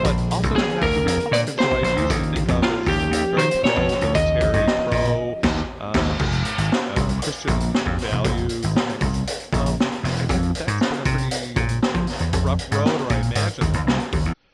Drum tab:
CC |----------------|----------------|----------x---x-|x---------------|
HH |xxxx-xoxxxxx-xxx|xxxx--oxx-xx--xx|x-xx--ox--------|-xxx--xxxxxx--ox|
SD |----o-------o-o-|----o-------o-o-|----o-----o---o-|----o-------o-o-|
BD |o--o--o------o--|o-oo--o------o--|o-oo--o---o---o-|o-----o---o--o--|

CC |----------------|----------------|----------------|
HH |xxxx-xxxxxxx-xox|xxxx-xxxxxxx-xox|xxxx-xxxxxxx-xox|
SD |----o-------o-o-|----o-------o-o-|----o-------o---|
BD |o-----o---o-----|o-----o---o--o--|o-----o---o---o-|